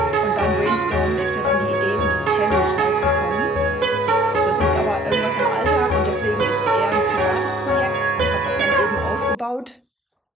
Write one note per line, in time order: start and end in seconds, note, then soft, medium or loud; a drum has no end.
0.00 1.03 C#2 medium
0.00 1.59 G#2 medium
0.00 0.44 C#3 medium
0.00 0.13 A4 medium
0.13 0.38 G#4 medium
0.38 0.65 F#4 medium
0.38 tabla na medium
0.38 tabla ge medium
0.44 2.18 C#3 medium
0.66 0.91 F4 medium
0.66 tabla te medium
0.91 1.68 F#4 medium
0.91 tabla tin medium
0.91 tabla ge medium
1.03 3.34 C#2 medium
1.19 1.44 C#5 soft
1.45 1.71 C#5 soft
1.45 tabla na medium
1.45 tabla ge medium
1.60 3.91 G#2 medium
1.73 1.98 C#5 soft
1.98 2.24 C#5 soft
1.98 tabla tin medium
1.98 tabla ge medium
2.18 2.76 C#3 medium
2.26 2.51 G#4 loud
2.50 2.77 F#4 loud
2.50 tabla na medium
2.50 tabla ge medium
2.76 4.49 C#3 medium
2.76 3.52 G#4 medium
3.03 3.29 C#5 soft
3.03 tabla na medium
3.03 tabla ge medium
3.29 3.55 C#5 soft
3.29 tabla te medium
3.35 5.65 C#2 medium
3.55 3.80 C#5 soft
3.55 tabla tin medium
3.55 tabla ge medium
3.82 4.09 B4 medium
3.82 tabla ke medium
3.92 6.21 G#2 medium
4.08 4.34 A4 loud
4.08 tabla na medium
4.34 4.59 G#4 medium
4.34 tabla tin medium
4.34 tabla ge medium
4.49 5.06 C#3 medium
4.60 4.85 F#4 medium
4.60 tabla na loud
4.60 tabla ge loud
5.06 6.77 C#3 medium
5.12 5.39 B4 loud
5.12 tabla ke medium
5.38 5.65 A4 medium
5.38 tabla na medium
5.64 8.87 C#2 medium
5.64 5.91 G#4 loud
5.64 tabla tin medium
5.64 tabla ge medium
5.90 6.15 F#4 medium
5.90 tabla na loud
5.90 tabla ge medium
6.15 6.39 C#5 soft
6.21 7.17 G#2 medium
6.40 6.67 B4 medium
6.40 tabla ke medium
6.66 6.90 A4 medium
6.66 tabla na medium
6.77 7.74 C#3 medium
6.92 7.09 G#4 medium
6.92 tabla tin medium
6.92 tabla ge medium
7.10 7.17 G#4 medium
7.17 9.35 G#2 soft
7.17 7.91 F#4 medium
7.17 7.41 C#5 soft
7.17 tabla tin loud
7.17 tabla ge medium
7.68 7.93 C#5 soft
7.68 tabla na medium
7.68 tabla ge medium
7.74 8.31 C#3 medium
7.94 8.18 C#5 soft
8.19 8.59 B4 medium
8.19 tabla tin medium
8.19 tabla ge medium
8.31 9.35 C#3 medium
8.45 8.58 C#5 soft
8.45 tabla na medium
8.57 8.72 C#5 medium
8.57 tabla ke medium
8.70 9.35 A4 medium
8.70 tabla na medium
8.70 tabla ge medium
8.88 9.35 C#2 medium
8.96 9.20 C#5 soft
8.96 tabla ge medium
9.21 9.35 C#5 soft
9.21 tabla na medium
9.21 tabla ge medium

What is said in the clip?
und beim Brainstorm ist mir dann die Idee von dieser Challenge aufgekommen. Das ist aber irgendwas im Alltag und deswegen ist es eher ein privates Projekt und habe das dann eben aufgebaut.